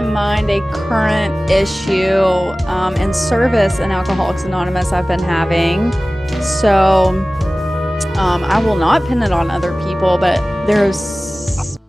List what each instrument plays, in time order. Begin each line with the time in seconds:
Already playing: tine electric piano D#3 D#4 F4 G#4 A#4 B4, horn section D#4 F4 G#4, flugelhorn D#5
0.02 fingered electric bass C#2
0.31 flugelhorn D#5
0.37 fingered electric bass C#2, flugelhorn C#5, kick, closed hi-hat
0.72 fingered electric bass D#2, tine electric piano D#3 D#4 F4 G#4 B4, horn section D4 F4 A#4, closed hi-hat
0.77 tine electric piano D5, flugelhorn D5
1.48 fingered electric bass D2, kick, closed hi-hat
1.83 tine electric piano F3 D#4 F4 G#4, closed hi-hat
1.87 tine electric piano B4 D5, flugelhorn F5, snare
2.59 fingered electric bass D2, kick, closed hi-hat
2.63 flugelhorn D5
2.95 fingered electric bass D#2, tine electric piano D#3 D#4 F4 F#4, horn section A#3 F#4 A#4, kick, closed hi-hat
2.99 tine electric piano C#5, flugelhorn D#5
3.35 flugelhorn F5
3.70 fingered electric bass C#2, flugelhorn C#5, kick, closed hi-hat
4.05 tine electric piano D#3 D#4 F4, closed hi-hat
4.09 tine electric piano F#4 G#4, snare
4.47 fingered electric bass C#2
4.82 fingered electric bass C#2, flugelhorn A#4, kick, closed hi-hat
5.17 fingered electric bass D#2, tine electric piano D#3 D#4 F#4 A#4, horn section D#4 F#4 B4, closed hi-hat
5.21 flugelhorn G#4, tine electric piano B4 C#5
5.92 fingered electric bass C#2, kick, closed hi-hat
6.28 tine electric piano D#3 D#4 F#4 A#4 B4, flugelhorn D#5, closed hi-hat
6.33 tine electric piano D#5, snare
7.04 fingered electric bass C#2, flugelhorn C#5, kick, closed hi-hat
7.39 fingered electric bass D#2, tine electric piano D#3 D#4 F4 G#4, horn section F4 G#4 B4, flugelhorn D#5, kick, closed hi-hat
7.44 tine electric piano B4
8.09 flugelhorn A#4
8.15 fingered electric bass C#2, kick, closed hi-hat
8.19 flugelhorn B4
8.50 tine electric piano D#3 D#4 F4 G#4, closed hi-hat
8.55 tine electric piano B4, snare
8.91 fingered electric bass C#2
9.26 fingered electric bass C#2, flugelhorn C#5, kick, closed hi-hat
9.61 fingered electric bass D#2, tine electric piano D#3 A#3 D4 F4 G#4, horn section D4 F4 A#4, closed hi-hat
9.65 tine electric piano B4, flugelhorn D5
10.36 fingered electric bass D2, kick, closed hi-hat
10.72 tine electric piano A#3 D4 D#4 F4 G#4, closed hi-hat
10.76 tine electric piano B4, snare
11.48 fingered electric bass F#1, kick, closed hi-hat